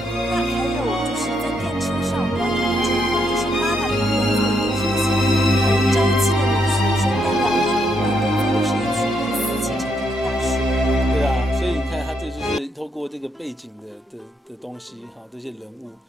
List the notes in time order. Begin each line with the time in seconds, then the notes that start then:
0.03 A#1 A#2 A#3 F4 C#5 F5 D#6
0.43 C4
0.81 C#4 D#4 A#4 F#5 C#6
1.21 F5
1.59 F#1 F#2 A#3 C#4 A#4 D#5
2.36 F1 F2 F4 G#4 F5 C6
2.76 G5
3.13 G#4 F5
3.52 D#5 D#6
3.91 G#1 G#2 D#4 C#5 F6
4.33 C5
4.71 G1 G2 C4 E4 G4 C5 E6
5.51 G4 E5
5.91 G4 C6
6.30 C4 E4 G4 G5 A#5
6.72 G3
7.13 F1 F2 G#3 F4 G#4 C5 G#5
7.55 G#4
7.97 G#1 G#2 A#3 D#4 F4 C5 G5
8.40 C4
8.82 A#1 A#2 C#4 F5
9.26 G#3
9.70 C2 C3 G3 C4 G4 E5
12.40 F1 F2 F3 G#3 F4 C5 G#5